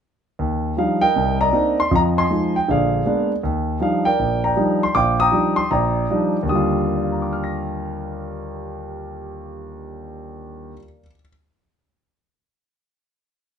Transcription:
grand piano
0.39 D#2
0.77 F3 G3 D4 D#4 F5
1.01 A#4 D#5 G5
1.16 C2
1.41 D5 D#5 A#5
1.52 A#3 C4 D4 D#4
1.80 C6
1.91 F2 F3 D#5
1.96 A#5
2.18 D#5 G#5 C6
2.31 F3 G#3 D#4
2.56 G5
2.68 A#1 D3 G#4 D5 F5
3.06 G#3 A#3 B3 D4
3.43 D#2
3.80 F3 G3 D4 D#4 F5
4.05 A#4 D5 G5
4.19 A#1
4.44 D5 G5 A#5
4.57 F3 G3 D4 D#4
4.83 C6
4.95 A#1 F5 G5 D6
5.20 G5 A#5 D#6
5.32 F3 G3 D4 D#4
5.56 C6
5.71 A#1 D5 G5 A#5
6.10 F3 G3 D4 D#4
6.43 D#2
6.48 D3 G3 D#6
6.55 F4
6.87 A#4
6.95 D5
7.02 F5
7.12 A#5
7.22 D6
7.33 F6
7.44 A#6

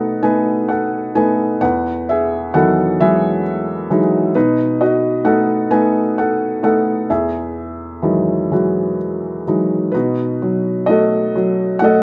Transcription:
felt piano
Already playing: B2 A3 B3 D#4 F#4 A4 B4 D#5 F#5
0.23 A3 B3 D#4 B4 G#5
0.69 A4 F#5
1.15 A3 B3 D#4 B4 G#5
1.61 E2 B4 F#5
2.09 G#4 E5
2.54 D#3 E3 F#3 B3 A4 F#5
3.00 E3 F#3 G#3 F#4 G#4 E5
3.90 E3 F#3 G#3 D#4
4.34 B2 D#4 B4
4.81 F#4 D#5
5.24 A3 B3 D#4 A4 F#5
5.71 A3 B3 D#4 B4 G#5
6.18 A4 F#5
6.63 A3 B3 D#4 A4 F#5
7.10 E2 G#4 E5
8.02 D#3 E3 F#3 G#3
8.52 E3 F#3 G#3 F#4
9.47 E3 F#3 G#3 D#4
9.92 B2 D#4 F#4 B4
10.42 F#3
10.86 A3 F#4 A4 D#5
11.36 F#3
11.79 A3 F#5
11.84 A4 D#5

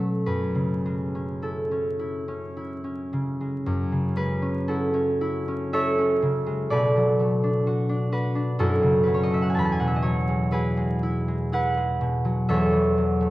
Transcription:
harp
Already playing: B2 F#3 A3 C#4 F#4 B4 C#5 D#5
0.26 F#2 B4
0.55 C#3
0.86 G#3
1.15 C#4
1.42 E4 A4
1.71 C#4
1.99 E4
2.28 C#4
2.57 E4
2.84 C#4
3.13 C#3
3.41 G#3
3.66 F#2
3.92 C#3
4.16 G#3 B4
4.42 C#4
4.68 E4 F#4 A4
4.94 C#4
5.21 E4
5.48 C#4
5.73 E4 A4 C#5 E5
5.98 C#4
6.22 C#3
6.46 G#3
6.70 B2 A4 B4 D5
6.97 F#3
7.20 A3
7.44 D4
7.67 F#4
7.89 D4
8.12 F#4 B4
8.35 D4
8.59 F#2 E4 F#4 A4
8.83 C#3
9.03 F#3 B4
9.14 C#5
9.23 D#5
9.31 A3 E5
9.42 F#5
9.50 G#5
9.55 E2 A5
9.59 B5
9.65 A5
9.72 G#5
9.80 B2 F#5
9.88 E5
9.96 D#5
10.02 F#3 C#5
10.28 G#3
10.51 E4 F#4 G#4 B4
10.77 G#3
11.03 E4
11.28 G#3
11.52 E4 B4 F#5
11.77 G#3
12.01 B2
12.25 F#3
12.49 E2 A4 C#5 E5
12.73 E3
12.98 F#3
13.21 A3

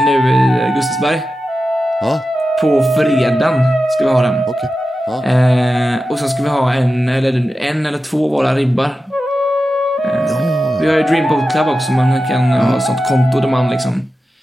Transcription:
flugelhorn
Already playing: A5
0.48 F#5
1.43 F#5
1.48 E5
2.35 D#5
3.13 E5
3.30 D#5
3.56 E5
3.73 D#5
4.53 E5
4.60 F#5
4.69 E5
4.77 F#5
4.84 E5
4.94 F#5
5.00 E5
5.10 F#5
5.18 E5
5.25 F#5
5.33 E5
5.40 F#5
5.48 E5
5.56 F#5
5.64 E5
5.72 F#5
5.80 E5
5.88 F#5
5.97 E5
6.04 F#5
6.12 E5
9.12 C#5
9.19 B4
9.27 C#5
9.98 D#5
10.85 E5
11.01 F#5
11.14 G#5
11.24 A5
11.36 G#5
11.47 F#5
11.62 G#5
11.95 F#5
12.39 E5
12.86 G#5
12.95 F#5
13.23 E5

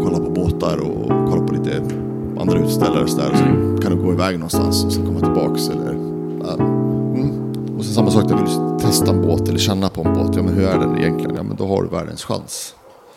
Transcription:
tine electric piano
Already playing: E3 B3 D#4 F#4 G#4
1.09 C3 A3 D4 E4 G4
2.47 C3 A3 D4 E4 A4
2.81 E3 B3 D#4 F#4 G#4
3.33 E3 B3 D#4 F#4 G#4
3.50 G2 A#3 D4 F4 A4
4.53 F#2 A3 C#4 E4 G#4
5.22 E3 B3 D#4 F#4 G#4
6.59 C3 A3 D4 E4 G4
7.97 C3 A3 D4 E4 F#4
8.31 E3 B3 D#4 F#4 G#4
8.83 E3 B3 D#4 F#4 G#4
9.01 G2 A#3 D4 F4 A4
10.05 F#2 A3 C#4 E4 G#4
10.73 E3 B3 D#4 F#4 G#4

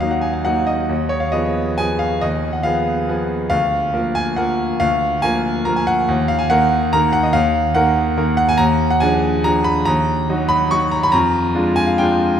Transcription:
grand piano
Already playing: D#2 D#5
0.00 F#3 A#3 D#4 F5
0.11 F#5
0.21 G#5
0.33 F5
0.45 F#3 A#3 D#4 F#5
0.67 D#5
0.89 D#2
1.09 C#5
1.20 F5
1.32 F3 B3 G#4 D#5
1.78 F3 B3 G#4 G#5
1.99 F5
2.21 D#2 D#5
2.53 F#5
2.63 F3 B3 G#4 F5
3.08 F3 B3 G#4
3.50 D2 F5
3.94 F3 A#3 A#4
4.15 G#5
4.36 F3 A#3 A#4 F#5
4.80 D2 F5
5.22 F3 A#3 A#4 G#5
5.65 F3 A#3 A#4 A#5
5.76 G#5
5.87 F#5
6.08 D#2
6.28 F5
6.39 G#5
6.50 D#3 A#3 A#4 F#5
6.93 D#3 A#3 A#4 A#5
7.13 F#5
7.23 D#5
7.33 D#2 F5
7.75 D#3 A#3 A#4 F#5
8.17 D#3 A#3 A#4
8.37 F#5
8.49 G#5
8.58 D#2 A#5
8.90 F#5
9.00 F3 D4 G#4 G#5
9.44 F3 D4 G#4 A#5
9.64 B5
9.85 D#2 A#5
10.29 F#3 D#4 F#4
10.49 B5
10.71 F#3 D#4 F#4 C#6
10.91 A#5
11.03 B5
11.12 F2 A#5
11.55 G#3 D4 F4
11.76 G#5
11.87 F5
11.98 G#3 D4 F4 G5

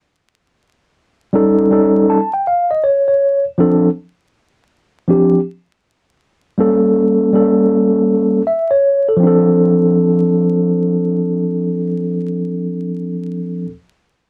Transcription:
tine electric piano
1.33 G3 C#4 D#4 A4
1.70 G3 C#4 D#4 A4
2.10 A5
2.33 G5
2.47 F5
2.71 D#5
2.84 C#5
3.08 C#5
3.58 F3 C4 D4 A4
5.08 F3 C4 D4 G4
6.58 G3 A#3 C#4 A4
7.33 G3 A#3 C#4 A4
8.47 E5
8.71 C#5
9.08 A4
9.17 F3 C4
9.23 D4 A4

